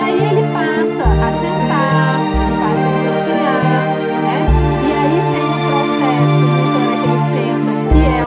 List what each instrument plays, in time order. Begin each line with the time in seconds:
Already playing: cello section D3, violin section A3 F4 G5, french horn section A3 F4, viola section A4
0.19 synth pluck D3, violin section F5
0.77 synth pluck A3
1.04 synth pluck D#3, cello section D#3, french horn section G3 D#4, violin section A#3 G4 A#5, viola section G4, taiko
1.33 synth pluck D#4, viola section A#4
1.62 synth pluck A#3, viola section C5
1.90 synth pluck D#3, viola section A#4
2.19 viola section G4
2.34 taiko
2.47 synth pluck A#3, viola section A#4
2.76 synth pluck D#3, viola section C5, violin section G5
3.04 synth pluck D#4, viola section A#4
3.33 synth pluck A#3, viola section D5
3.61 synth pluck D#3, viola section C5, violin section G5
3.90 viola section A#4
4.19 synth pluck A#3, viola section G4
4.47 cello section D3, synth pluck D3, french horn section A3 F4, violin section D4 F4 A5, taiko
4.76 synth pluck D4
5.05 synth pluck A3
5.33 synth pluck D3, viola section F4, violin section D6
5.91 synth pluck A3
6.20 synth pluck D3, viola section G4, violin section D6
6.48 synth pluck D4
6.77 synth pluck A3
7.05 synth pluck D3, viola section F4, violin section A5
7.33 viola section G4
7.63 synth pluck A3, viola section A4
7.91 cello section D#3, synth pluck D#3, violin section A#3 G4 G5, french horn section A#3 D#4, viola section C5, taiko
8.20 synth pluck D#4, viola section A#4